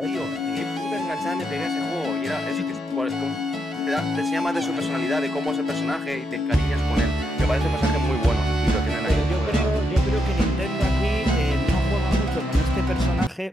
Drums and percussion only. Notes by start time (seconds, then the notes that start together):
6.53 kick, crash
6.76 ride
6.97 kick, snare, ride
7.18 ride
7.39 kick, ride
7.61 ride
7.83 snare, ride
8.04 ride
8.24 kick, ride
8.46 ride
8.67 kick, snare, ride
8.89 ride
9.10 kick, ride
9.32 ride
9.53 snare, ride
9.75 ride
9.96 kick, ride
10.18 ride
10.39 kick, snare, ride
10.61 ride
10.82 kick, ride
11.05 ride
11.26 snare, ride
11.47 ride
11.68 kick, ride
11.90 ride
12.12 kick, snare, ride
12.34 ride
12.55 kick, ride
12.77 ride
13.00 snare
13.21 snare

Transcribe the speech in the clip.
a eso tío, me refería. qué puta enganchada me pegué a ese juego. Y era eso, que te, da- te enseña más de su personalidad, de cómo es el personaje y te cariñas con él. Me parece un personaje muy bueno y lo tienen. Pero yo creo, yo creo que Nintendo aquí eh, no juega mucho con este personaje